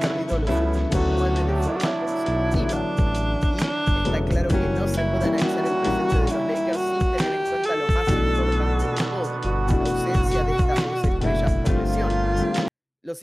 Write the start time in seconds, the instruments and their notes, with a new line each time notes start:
Already playing: upright piano C#3 F#3 B3 E4 F#4 A4, tenor saxophone E4, string section B4 F#5 A5 C#6
0.01 trombone section C#3 B3 E4, finger snap, snare, closed hi-hat, shaker
0.29 analog synth bass A1, snare, shaker
0.47 analog synth bass C#2, upright piano C#3 F#3 B3 E4, trombone section C#3 B3 E4, tenor saxophone E4, closed hi-hat
0.52 upright piano A4
0.73 snare, shaker
0.92 analog synth bass D2, trombone section A2 F#3 D4, upright piano F#3 B3 C#4 E4, tenor saxophone F#4, kick, closed hi-hat, crash, shaker
0.97 upright piano A4
1.18 shaker
1.36 closed hi-hat
1.48 tenor saxophone G4
1.59 tenor saxophone F#4, shaker
1.68 tenor saxophone E4
1.76 tenor saxophone F#4
1.80 tenor saxophone E4, finger snap, snare, closed hi-hat, shaker
2.07 shaker
2.26 analog synth bass B1, closed hi-hat
2.51 upright piano D3 E3 B3, kick, shaker
2.56 upright piano E4 A4
2.60 upright piano F#3
2.69 analog synth bass A1, tenor saxophone D4, closed hi-hat, shaker
2.97 analog synth bass A1, kick, shaker
3.15 closed hi-hat, shaker
3.41 kick, shaker
3.59 finger snap, snare, closed hi-hat, shaker
3.63 tenor saxophone D4
3.86 analog synth bass G1, kick, shaker
4.04 analog synth bass E1, upright piano C#3 F#3 B3 E4, closed hi-hat
4.09 upright piano A4
4.31 kick, shaker
4.49 analog synth bass F#1, trombone section A#2 G3 C#4, upright piano E3 G3 A#3 C#4, tenor saxophone C#4, kick, closed hi-hat, shaker
4.54 upright piano F#4
4.75 shaker
4.94 tenor saxophone E4, closed hi-hat
5.21 upright piano E3 G3 A#3 C#4, shaker
5.25 upright piano E4
5.38 tenor saxophone F#4, finger snap, snare, closed hi-hat, shaker
5.65 shaker
5.83 analog synth bass A#1, upright piano E3 G3 A#3 C#4, closed hi-hat
5.88 upright piano F#4
6.10 analog synth bass A#1, kick, shaker
6.27 tenor saxophone E4, closed hi-hat, shaker
6.56 shaker
6.73 tenor saxophone F#4, closed hi-hat, shaker
7.00 kick, shaker
7.18 tenor saxophone G4, finger snap, snare, closed hi-hat, shaker
7.45 shaker
7.64 tenor saxophone A4, closed hi-hat
7.89 kick, shaker
8.07 analog synth bass B1, upright piano B2 E3 A3 D4, trombone section D3 B3 F#4, kick, closed hi-hat, shaker
8.12 upright piano F#4
8.35 shaker
8.52 closed hi-hat
8.79 shaker
8.96 finger snap, snare, closed hi-hat, shaker
9.24 shaker
9.43 analog synth bass G1, tenor saxophone F#4, closed hi-hat
9.68 upright piano B2 E3 A3 D4, kick, shaker
9.73 upright piano F#4
9.86 closed hi-hat, shaker
9.90 analog synth bass F#1
10.14 analog synth bass F#1, kick, shaker
10.31 closed hi-hat, shaker
10.58 kick, shaker
10.76 finger snap, snare, closed hi-hat, shaker
11.03 analog synth bass E1, kick, shaker
11.21 analog synth bass F#1, upright piano B2 E3 A3 D4, tenor saxophone E4, closed hi-hat
11.25 upright piano E4
11.47 kick, shaker
11.65 analog synth bass G1, upright piano D3 G3 A3 C4, trombone section D3 A#3 F4, tenor saxophone F4, kick, closed hi-hat, shaker
11.70 upright piano F4
11.92 shaker
12.10 closed hi-hat
12.36 upright piano D3 G3 A3 C4, shaker
12.41 upright piano G4
12.54 finger snap, snare, closed hi-hat, shaker